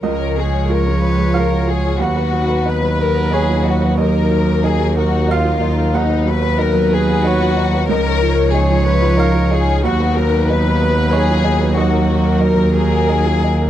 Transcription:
0.01 C#2 F3 G#3 F4 A#4 C#5 D#5
0.20 C#5
0.37 G#3 G#4
0.53 C#5
0.69 F4 A#4
0.87 G#3
1.02 B4 C#5
1.19 G#4
1.34 F4 A#4 F5
1.51 F#4
1.67 F4 G#4
1.84 C#5
1.99 D#2 F#3 B3 D#4 F#4 B4 F#5
2.16 B4
2.33 F#3
2.49 B4
2.66 D#4 B4
2.82 F#3
2.98 A#4 B4
3.15 F#4
3.31 D#4 G#4 C#5
3.49 F4
3.65 D#4 F#4
3.81 B4
3.97 D#2 A#4 D#5
4.14 A#4
4.30 F#3
4.47 A#4
4.64 D#4 G#4
4.80 F#3
4.97 F#4 A#4
5.13 F#4
5.28 D#4 F4 F5
5.45 F4
5.61 D#4
5.78 A#4
5.93 D#2 F#3 B3 D#4 B4 F#5
6.10 B4
6.25 F#3 B4
6.41 B4
6.59 D#4 A#4
6.74 F#3
6.91 G#4 B4
7.07 F#4
7.23 D#4 F#4 C#5
7.41 F4
7.57 D#4
7.73 B4
7.88 C#2 F3 D#4 A#4 C#5 D#5
8.06 C#5
8.22 F3
8.39 C#5
8.52 D#4 G#4
8.70 F3
8.84 B4 C#5
9.02 F4
9.17 D#4 A#4 F5
9.34 F4
9.51 D#4 G#4
9.69 C#5
9.83 D#2 F#3 B3 F#4 B4 F#5
10.00 B4
10.15 F#3 A#4
10.35 B4
10.47 D#4 B4
10.66 F#3
10.82 B4
10.97 F#4
11.11 D#4 G#4 C#5
11.30 F4
11.44 D#4
11.61 B4
11.75 D#2 F#4 A#4 D#5
11.92 A#4
12.09 F#3
12.25 A#4
12.41 D#4 A#4
12.57 F#3
12.72 G#4 A#4
12.92 F#4
13.06 D#4 A#4
13.26 F4
13.44 D#4
13.61 A#4

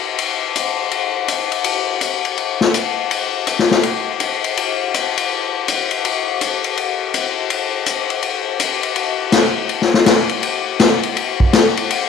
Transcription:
0.18 ride
0.56 hi-hat pedal, ride
0.91 ride
1.28 hi-hat pedal, ride
1.52 ride
1.64 ride
2.01 hi-hat pedal, ride
2.25 ride
2.38 ride
2.61 snare
2.74 hi-hat pedal, ride
3.11 ride
3.47 hi-hat pedal, ride
3.59 snare
3.71 snare
3.83 ride
4.20 hi-hat pedal, ride
4.44 ride
4.57 ride
4.94 hi-hat pedal, ride
5.17 ride
5.68 hi-hat pedal, ride
5.91 ride
6.05 ride
6.41 hi-hat pedal, ride
6.64 ride
6.77 ride
7.14 hi-hat pedal, ride
7.50 ride
7.86 hi-hat pedal, ride
8.10 ride
8.23 ride
8.60 hi-hat pedal, ride
8.83 ride
8.96 ride
9.32 snare, hi-hat pedal, ride
9.69 ride
9.82 snare
9.94 snare
10.06 snare, hi-hat pedal, ride
10.29 ride
10.43 ride
10.80 snare, hi-hat pedal, ride
11.03 ride
11.17 ride
11.40 kick
11.53 snare, hi-hat pedal, ride
11.77 ride
11.90 ride

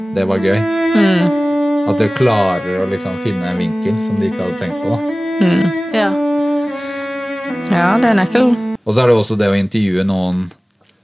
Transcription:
Already playing: A3
0.38 E4
1.20 D4
2.05 C#4
2.82 B3
3.58 A3
4.31 B3
4.70 D4
5.09 E4
5.91 D4
6.70 C#4
7.49 E3 B3
8.31 A3

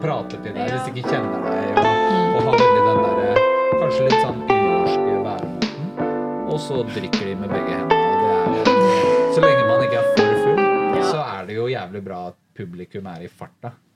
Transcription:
Already playing: B1 B3 D4 E4 G4 D5
0.30 closed hi-hat
0.68 E1, kick, closed hi-hat
1.04 A2 B3 C#4 E4
1.08 G4
1.42 A2 B3 C#4 E4
1.46 A4
1.77 C4 E4 G#4
1.82 D2 F4 A4, kick, crash
2.39 D2, kick
2.53 A#4
2.58 B4, snare
2.77 A2
2.94 D2 C4 E4 F4, kick
2.98 A4
3.36 C5
3.72 D2, kick
4.10 A4, snare
4.29 D2, kick
4.50 G4
4.64 C4 E4 F4
4.69 A4
4.83 G1 B3 D4 F4, kick
4.88 A4
5.43 G1, kick
5.62 snare
5.97 G1 B3 D4 F4, kick
6.02 A4
6.38 D2
6.57 G1
6.76 G1, kick
7.13 snare
7.33 D2
7.49 A1 B3 C#4 E4, kick
7.54 G4
7.91 A4
8.46 A2, kick
8.66 B4, snare
9.01 A1 B3 C#4 E4, kick
9.06 A4
9.43 C#5
9.61 A2
9.79 F1, kick
10.15 G#3 C4 D#4 G#4, snare
10.19 G5
10.36 F1, kick
10.58 G4
10.72 G#3 C4 D#4
10.76 G4
10.91 E1 B3 D4 E4, kick
10.96 G4

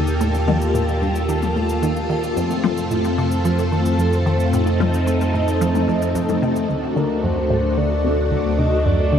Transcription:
Already playing: D#2 A#3 D#4 G4 A4 A5
0.07 cabasa
0.20 A2 F4, cabasa
0.34 cabasa
0.48 D#3, high tom
0.62 cabasa
0.75 A2, cabasa
0.89 cabasa
1.02 G2
1.15 cabasa
1.29 D#3, cabasa
1.42 high tom, cabasa
1.56 A2
1.69 cabasa
1.83 D#3, cabasa
1.96 cabasa
2.10 D#3
2.23 cabasa
2.37 F2 A3 C4, cabasa
2.51 cabasa
2.64 F3, high tom
2.78 cabasa
2.91 A2, cabasa
3.05 cabasa
3.18 C3
3.32 cabasa
3.45 F3, cabasa
3.59 cabasa
3.72 D#3
3.86 cabasa
3.99 F2, cabasa
4.13 cabasa
4.26 D#3
4.40 cabasa
4.53 A2 D#4, cabasa
4.67 cabasa
4.80 F3, high tom
4.94 cabasa
5.07 A2, cabasa
5.21 cabasa
5.34 A2
5.48 cabasa
5.61 F3, cabasa
5.75 high tom, cabasa
5.88 F2
6.02 cabasa
6.15 F2, cabasa
6.29 high tom, cabasa
6.42 C3
6.56 cabasa
6.69 D2 A3 D4 F#4 C5 C6
6.96 D3 A#4
7.23 F#2 C5
7.50 A2
7.77 D3 D5
8.05 C3
8.32 D2
8.58 C3 D#5
8.85 F#2 D5
9.13 D3

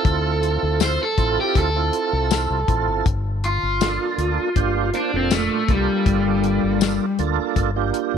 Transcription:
Already playing: C4 E4 F4 A4
0.05 D2, kick, closed hi-hat
0.43 closed hi-hat
0.63 D2
0.80 C5, snare, closed hi-hat, tambourine
1.03 A4
1.17 A1 C4 E4 F4 A4, kick, closed hi-hat
1.37 G4, muted fingered electric bass stroke
1.55 D2 A4, kick, closed hi-hat
1.76 C4 E4 F4 A4
1.93 closed hi-hat
2.13 C2
2.31 snare, closed hi-hat, tambourine
2.50 C2
2.68 A1 C4 E4 F4 A4, kick, closed hi-hat
2.88 G1
3.06 G1, kick, closed hi-hat
3.44 F4, closed hi-hat
3.63 G1
3.81 A#3 D4 F4 A4, snare, closed hi-hat, tambourine
4.18 D2, closed hi-hat
4.38 muted fingered electric bass stroke
4.56 G1 A#3 D4 F4 G4, kick, closed hi-hat
4.93 A#3 D4 F4 C5, closed hi-hat
5.13 F1 A#2 C4 D4 F4 A4
5.31 A3, snare, closed hi-hat, tambourine
5.68 C2 G3 A#3 D4 F4 A4, kick, closed hi-hat
6.06 G1, kick, closed hi-hat
6.43 closed hi-hat
6.63 G1
6.81 snare, closed hi-hat, tambourine
7.18 D2 A#3 D4 F4 A4, closed hi-hat
7.56 G1, kick, closed hi-hat
7.76 A#3 D4 F4 G4
7.94 closed hi-hat
8.14 F1

